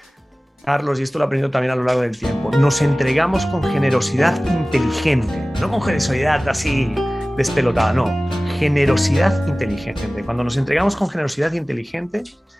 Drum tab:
HH |x-x-x-x-|xxxxxxxx|xxxxxxxx|xxxxxxxx|
SD |--------|r--r--r-|-r--r---|r--r--r-|
BD |--------|o---o---|o--oo--o|o---o---|

HH |xxxxxxxx|
SD |-r--r---|
BD |o--oo--o|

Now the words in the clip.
Carlos, y esto lo he aprendido también a lo largo del tiempo, nos entregamos con generosidad inteligente, no con generosidad así despelotada, no, generosidad inteligente. Cuando nos entregamos con generosidad inteligente,